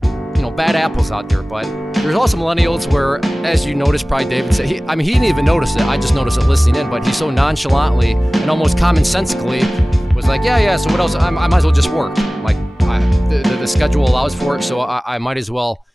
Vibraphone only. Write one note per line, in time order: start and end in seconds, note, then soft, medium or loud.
5.14 5.74 A4 loud
5.14 5.74 A5 medium
5.78 6.07 B4 medium
5.78 6.07 B5 medium
6.10 7.19 D5 medium
6.10 7.20 D6 medium
10.26 10.85 A4 loud
10.26 10.86 A5 medium
10.88 11.17 B4 medium
10.88 11.17 B5 medium
11.20 12.30 D5 medium
11.20 12.30 D6 medium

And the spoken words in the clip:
you know bad apples out there, but there's also millennials where, as you noticed, probably David said, he, I mean, he didn't even notice it. I just noticed it listening in, but he so nonchalantly and almost commonsensically was like, yeah, yeah. So what else? I, I might as well just work. like I, the, the, the schedule allows for it, so I, I might as well